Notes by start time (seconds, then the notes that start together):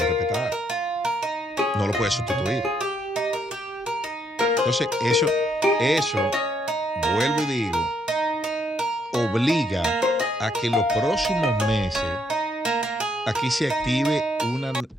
0.00 F4 A#4
0.34 D#4
0.52 A#4
0.70 F4
1.05 A#4
1.23 D#4
1.57 C#4 G#4
1.93 F4 D#5
2.28 G#4 C#5
2.46 F4
2.65 G#4
2.81 G4
3.16 D#4
3.33 A#4
3.51 G4
3.86 A#4
4.04 D#4
4.39 A#3 A#4
4.57 G#4 C5
4.92 A#4
5.11 A#4
5.27 D#4
5.62 D#4 G#4
5.97 G#4
6.17 C#5
6.33 C#4 D#5
6.68 D#4
7.03 A#3
7.20 A#3
7.38 G#4
7.73 A#4
8.08 D#4
8.44 D#4
8.79 A#4
9.14 C#4
9.49 D#4
9.84 A#3
10.02 A#3 C5
10.20 G#4 D#5
10.55 A#4
10.73 F5
10.90 D#4
11.25 D#4
11.43 D#5
11.60 G#4 C#5
11.95 C#4
12.30 D#4
12.65 A#3
12.83 A#3
13.00 G#4
13.35 A#4
13.70 D#4
14.05 D#4
14.40 A#4
14.75 C#4